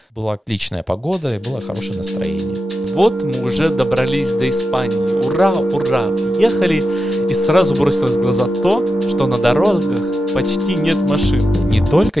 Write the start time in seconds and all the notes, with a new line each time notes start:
1.12 G3 D4 F4 A#4, shaker
1.29 shaker
1.44 shaker
1.61 shaker
1.76 shaker
1.92 shaker
2.07 shaker
2.24 shaker
2.39 shaker
2.55 shaker
2.70 shaker
2.87 shaker
3.02 shaker
3.33 shaker
3.50 shaker
3.65 shaker
3.81 shaker
3.97 shaker
4.13 shaker
4.28 shaker
4.45 shaker
4.60 shaker
4.76 shaker
4.91 shaker
5.07 shaker
5.22 shaker
5.39 shaker
5.54 shaker
5.70 shaker
5.86 shaker
6.02 shaker
6.17 shaker
6.34 shaker
6.49 shaker
6.66 shaker
6.81 shaker
6.97 shaker
7.12 shaker
7.29 shaker
7.44 shaker
7.60 shaker
7.75 shaker
7.92 shaker
8.07 shaker
8.39 shaker
8.55 shaker
8.70 shaker
8.87 shaker
9.02 shaker
9.18 shaker
9.33 shaker
9.50 shaker
9.65 shaker
9.81 shaker
9.96 shaker
10.13 shaker
10.28 shaker
10.45 shaker
10.60 shaker
10.76 shaker
10.91 shaker
11.08 shaker
11.23 G1 D5, shaker
11.39 shaker
11.54 high conga, shaker
11.71 F1, shaker
11.86 shaker
12.03 G2, shaker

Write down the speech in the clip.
была отличная погода и было хорошее настроение. Вот мы уже добрались до Испании. Ура, ура! Въехали, и сразу бросилось в глаза то, что на дорогах почти нет машин. Не только